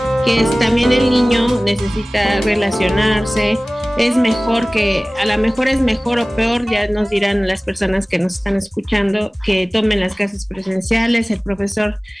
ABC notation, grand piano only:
X:1
M:4/4
L:1/8
Q:"Swing" 1/4=127
K:Gmix
V:1 name="Grand piano"
z [E,A,DG] z [A,DGB]3 z2 | z [A,DGc] z [A,DGA]3 z2 | z2 [A,DGc] z4 z | z2 [A,DGc] z4 z |
z2 [A,DGc] z4 z |]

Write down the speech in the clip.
que es también el niño necesita relacionarse, es mejor que, a lo mejor es mejor o peor, ya nos dirán las personas que nos están escuchando, que tomen las clases presenciales, el profesor